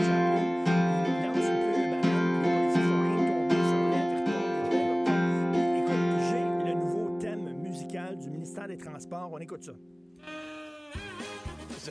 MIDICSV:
0, 0, Header, 1, 2, 480
1, 0, Start_track
1, 0, Key_signature, -1, "major"
1, 0, Tempo, 685714
1, 1428, Tempo, 727273
1, 1901, Time_signature, 4, 2, 24, 8
1, 2388, Tempo, 767263
1, 2868, Tempo, 821918
1, 3828, Tempo, 865801
1, 7107, End_track
2, 0, Start_track
2, 0, Title_t, "Steel-string acoustic guitar"
2, 0, Program_c, 0, 25
2, 0, Note_on_c, 0, 53, 69
2, 0, Note_on_c, 0, 55, 66
2, 0, Note_on_c, 0, 60, 79
2, 0, Note_on_c, 0, 65, 72
2, 0, Note_on_c, 0, 69, 72
2, 244, Note_off_c, 0, 69, 0
2, 251, Note_off_c, 0, 53, 0
2, 252, Note_off_c, 0, 55, 0
2, 253, Note_off_c, 0, 60, 0
2, 253, Note_off_c, 0, 65, 0
2, 253, Note_on_c, 0, 69, 46
2, 262, Note_on_c, 0, 65, 39
2, 269, Note_on_c, 0, 60, 34
2, 456, Note_off_c, 0, 60, 0
2, 458, Note_on_c, 0, 53, 73
2, 459, Note_off_c, 0, 65, 0
2, 459, Note_off_c, 0, 69, 0
2, 463, Note_on_c, 0, 55, 68
2, 465, Note_on_c, 0, 60, 77
2, 468, Note_on_c, 0, 65, 78
2, 469, Note_on_c, 0, 69, 80
2, 725, Note_off_c, 0, 69, 0
2, 730, Note_off_c, 0, 53, 0
2, 732, Note_off_c, 0, 65, 0
2, 733, Note_off_c, 0, 55, 0
2, 733, Note_on_c, 0, 69, 42
2, 734, Note_off_c, 0, 60, 0
2, 740, Note_on_c, 0, 65, 46
2, 749, Note_on_c, 0, 60, 39
2, 935, Note_off_c, 0, 60, 0
2, 936, Note_on_c, 0, 55, 49
2, 940, Note_off_c, 0, 65, 0
2, 940, Note_off_c, 0, 69, 0
2, 943, Note_on_c, 0, 60, 50
2, 949, Note_on_c, 0, 65, 53
2, 955, Note_on_c, 0, 69, 60
2, 1202, Note_off_c, 0, 69, 0
2, 1210, Note_on_c, 0, 69, 44
2, 1212, Note_off_c, 0, 65, 0
2, 1214, Note_off_c, 0, 55, 0
2, 1218, Note_off_c, 0, 60, 0
2, 1221, Note_on_c, 0, 65, 43
2, 1227, Note_on_c, 0, 60, 41
2, 1416, Note_off_c, 0, 60, 0
2, 1418, Note_off_c, 0, 65, 0
2, 1419, Note_on_c, 0, 53, 73
2, 1420, Note_on_c, 0, 55, 70
2, 1422, Note_off_c, 0, 69, 0
2, 1424, Note_on_c, 0, 60, 75
2, 1427, Note_on_c, 0, 65, 71
2, 1430, Note_on_c, 0, 69, 73
2, 1681, Note_off_c, 0, 69, 0
2, 1687, Note_off_c, 0, 65, 0
2, 1689, Note_on_c, 0, 69, 48
2, 1691, Note_off_c, 0, 53, 0
2, 1691, Note_off_c, 0, 55, 0
2, 1693, Note_off_c, 0, 60, 0
2, 1695, Note_on_c, 0, 65, 43
2, 1705, Note_on_c, 0, 60, 38
2, 1888, Note_off_c, 0, 60, 0
2, 1892, Note_on_c, 0, 53, 58
2, 1893, Note_off_c, 0, 65, 0
2, 1894, Note_off_c, 0, 69, 0
2, 1896, Note_on_c, 0, 60, 63
2, 1897, Note_on_c, 0, 55, 64
2, 1901, Note_on_c, 0, 65, 66
2, 1902, Note_on_c, 0, 69, 70
2, 2165, Note_off_c, 0, 69, 0
2, 2171, Note_off_c, 0, 53, 0
2, 2173, Note_on_c, 0, 69, 40
2, 2174, Note_off_c, 0, 55, 0
2, 2174, Note_off_c, 0, 60, 0
2, 2175, Note_off_c, 0, 65, 0
2, 2183, Note_on_c, 0, 65, 36
2, 2186, Note_on_c, 0, 60, 35
2, 2387, Note_off_c, 0, 60, 0
2, 2387, Note_off_c, 0, 69, 0
2, 2388, Note_on_c, 0, 53, 63
2, 2389, Note_off_c, 0, 65, 0
2, 2390, Note_on_c, 0, 55, 68
2, 2395, Note_on_c, 0, 60, 65
2, 2396, Note_on_c, 0, 65, 75
2, 2400, Note_on_c, 0, 69, 71
2, 2644, Note_off_c, 0, 69, 0
2, 2652, Note_on_c, 0, 69, 45
2, 2653, Note_off_c, 0, 65, 0
2, 2658, Note_off_c, 0, 53, 0
2, 2660, Note_off_c, 0, 55, 0
2, 2661, Note_on_c, 0, 65, 45
2, 2662, Note_off_c, 0, 60, 0
2, 2669, Note_on_c, 0, 60, 35
2, 2862, Note_off_c, 0, 60, 0
2, 2864, Note_off_c, 0, 69, 0
2, 2865, Note_on_c, 0, 55, 49
2, 2867, Note_off_c, 0, 65, 0
2, 2870, Note_on_c, 0, 60, 49
2, 2874, Note_on_c, 0, 65, 50
2, 2878, Note_on_c, 0, 69, 54
2, 3122, Note_off_c, 0, 69, 0
2, 3129, Note_off_c, 0, 65, 0
2, 3129, Note_on_c, 0, 69, 44
2, 3130, Note_off_c, 0, 55, 0
2, 3132, Note_off_c, 0, 60, 0
2, 3136, Note_on_c, 0, 65, 37
2, 3142, Note_on_c, 0, 60, 33
2, 3330, Note_off_c, 0, 60, 0
2, 3332, Note_off_c, 0, 65, 0
2, 3332, Note_on_c, 0, 53, 60
2, 3335, Note_off_c, 0, 69, 0
2, 3335, Note_on_c, 0, 55, 66
2, 3337, Note_on_c, 0, 60, 59
2, 3339, Note_on_c, 0, 65, 59
2, 3342, Note_on_c, 0, 69, 60
2, 3602, Note_off_c, 0, 69, 0
2, 3609, Note_on_c, 0, 69, 38
2, 3610, Note_off_c, 0, 53, 0
2, 3610, Note_off_c, 0, 65, 0
2, 3612, Note_off_c, 0, 55, 0
2, 3613, Note_off_c, 0, 60, 0
2, 3617, Note_on_c, 0, 65, 35
2, 3624, Note_on_c, 0, 60, 33
2, 3807, Note_on_c, 0, 53, 49
2, 3819, Note_on_c, 0, 55, 47
2, 3823, Note_off_c, 0, 60, 0
2, 3826, Note_off_c, 0, 69, 0
2, 3830, Note_off_c, 0, 65, 0
2, 3830, Note_on_c, 0, 60, 52
2, 3838, Note_on_c, 0, 65, 56
2, 3848, Note_on_c, 0, 69, 59
2, 6243, Note_off_c, 0, 53, 0
2, 6255, Note_off_c, 0, 55, 0
2, 6266, Note_off_c, 0, 60, 0
2, 6274, Note_off_c, 0, 65, 0
2, 6283, Note_off_c, 0, 69, 0
2, 7107, End_track
0, 0, End_of_file